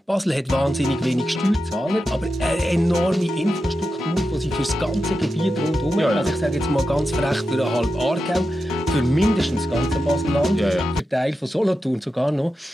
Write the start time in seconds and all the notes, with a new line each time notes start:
0.49 E2 F#3 B3 E4 G#4, kick, closed hi-hat, low agogo, maracas
0.67 E4, closed hi-hat
0.76 maracas
0.84 F#3 B3 E4 F#4 G#4, closed hi-hat, low agogo, maracas
1.00 E3, snare, closed hi-hat, maracas
1.10 maracas
1.18 G#4, closed hi-hat, low agogo
1.35 F#3 B3 E4 G#4, closed hi-hat
1.45 maracas
1.54 E2, kick, closed hi-hat, low agogo
1.71 E4, closed hi-hat, low agogo, maracas
1.87 F#3 B3 E4 G#4, closed hi-hat
2.06 B1 F#4, snare, closed hi-hat, low agogo, maracas
2.24 E4, closed hi-hat
2.33 maracas
2.40 F#3 B3 E4 G#4, kick, closed hi-hat, low agogo
2.59 E2, kick, closed hi-hat, low agogo, maracas
2.76 G#4, closed hi-hat
2.86 maracas
2.93 F#3 B3 E4 F#4 G#4, closed hi-hat, low agogo, maracas
3.11 E3 G#4, snare, closed hi-hat, maracas
3.21 maracas
3.29 E4, closed hi-hat, low agogo
3.46 F#3 B3 E4 F#4 G#4, closed hi-hat
3.55 maracas
3.64 E2 G#4, kick, closed hi-hat, low agogo
3.81 E4, closed hi-hat, low agogo, maracas
3.99 B3 E4 G#4, muted clean electric guitar stroke, closed hi-hat
4.17 B1 F#4, snare, closed hi-hat, low agogo, maracas
4.34 closed hi-hat
4.42 maracas
4.51 F#3 B3 E4 G#4, kick, closed hi-hat, low agogo
4.68 A1 E3 B3 C#4 A4, kick, closed hi-hat, low agogo, maracas
4.86 E4, closed hi-hat
4.95 maracas
5.03 E3 B3 C#4 F#4 A4, closed hi-hat, low agogo, maracas
5.21 A2, snare, closed hi-hat, maracas
5.30 maracas
5.39 B4, closed hi-hat, low agogo
5.56 E3 B3 C#4 F#4 A4, closed hi-hat
5.66 maracas
5.74 A1, kick, closed hi-hat, low agogo
5.91 E4, closed hi-hat, low agogo, maracas
6.07 E3 B3 C#4 A4, closed hi-hat
6.26 E2 F#4, snare, closed hi-hat, low agogo, maracas
6.43 E4, closed hi-hat
6.53 maracas
6.60 E3 B3 C#4 A4, kick, closed hi-hat, low agogo
6.78 A1, kick, closed hi-hat, low agogo, maracas
6.96 G#4, closed hi-hat
7.12 E3 B3 C#4 F#4 A4, kick, closed hi-hat, low agogo, maracas
7.31 A2 G#4, snare, closed hi-hat
7.39 maracas
7.48 E4, closed hi-hat, low agogo
7.65 E3 C#4 F#4 A4, closed hi-hat
7.75 maracas
7.83 A1 G#4, kick, closed hi-hat, low agogo, maracas
7.92 maracas
8.00 E4, closed hi-hat, low agogo, maracas
8.17 E3 B3 C#4 A4, snare, closed hi-hat, maracas
8.27 maracas
8.35 E2 F#4, snare, closed hi-hat, low agogo, maracas
8.44 maracas
8.52 closed hi-hat, maracas
8.61 maracas
8.70 E3 B3 C#4 G#4 A4, closed hi-hat, low agogo, maracas
8.79 maracas
8.87 E2 E3 B3 C#4 E4 G#4, kick, crash, low agogo, maracas
9.05 closed hi-hat, maracas
9.22 E3 B3 C#4 G#4, kick, closed hi-hat, low agogo, maracas
9.39 E2 C#4, snare, closed hi-hat, maracas
9.48 maracas
9.57 closed hi-hat, low agogo
9.74 B1 E3 B3 C#4 E4 G#4, snare, closed hi-hat
9.83 maracas
9.91 E2 C#4, kick, closed hi-hat, low agogo
10.09 E4, closed hi-hat, low agogo, maracas
10.25 E2 E3 B3 C#4 G#4, closed hi-hat
10.43 E2 F#4, snare, closed hi-hat, low agogo, maracas
10.62 closed hi-hat
10.71 maracas
10.78 E2 E3 B3 C#4 G#4, closed hi-hat, low agogo
10.96 E3 A3, low agogo